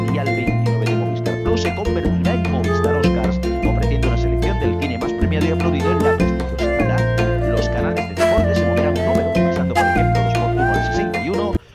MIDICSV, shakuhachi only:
0, 0, Header, 1, 2, 480
1, 0, Start_track
1, 0, Key_signature, -1, "major"
1, 0, Tempo, 395257
1, 1052, Time_signature, 4, 2, 24, 8
1, 14047, End_track
2, 0, Start_track
2, 0, Title_t, "Shakuhachi"
2, 0, Program_c, 0, 77
2, 3224, Note_on_c, 0, 68, 78
2, 3459, Note_on_c, 0, 69, 86
2, 3477, Note_off_c, 0, 68, 0
2, 3696, Note_off_c, 0, 69, 0
2, 7068, Note_on_c, 0, 68, 75
2, 7284, Note_off_c, 0, 68, 0
2, 7316, Note_on_c, 0, 69, 94
2, 7453, Note_off_c, 0, 69, 0
2, 8014, Note_on_c, 0, 76, 81
2, 8054, Note_on_c, 0, 74, 88
2, 8066, Note_off_c, 0, 76, 0
2, 8271, Note_on_c, 0, 73, 70
2, 8290, Note_off_c, 0, 74, 0
2, 8324, Note_on_c, 0, 72, 76
2, 8336, Note_off_c, 0, 73, 0
2, 8977, Note_off_c, 0, 72, 0
2, 8984, Note_on_c, 0, 74, 74
2, 9648, Note_off_c, 0, 74, 0
2, 9949, Note_on_c, 0, 76, 104
2, 10197, Note_off_c, 0, 76, 0
2, 10197, Note_on_c, 0, 76, 79
2, 10248, Note_on_c, 0, 74, 86
2, 10260, Note_off_c, 0, 76, 0
2, 10885, Note_off_c, 0, 74, 0
2, 10892, Note_on_c, 0, 76, 79
2, 11561, Note_off_c, 0, 76, 0
2, 11859, Note_on_c, 0, 80, 108
2, 11913, Note_on_c, 0, 79, 118
2, 11925, Note_off_c, 0, 80, 0
2, 12112, Note_on_c, 0, 77, 95
2, 12130, Note_off_c, 0, 79, 0
2, 12819, Note_off_c, 0, 77, 0
2, 12825, Note_on_c, 0, 79, 87
2, 13487, Note_off_c, 0, 79, 0
2, 14047, End_track
0, 0, End_of_file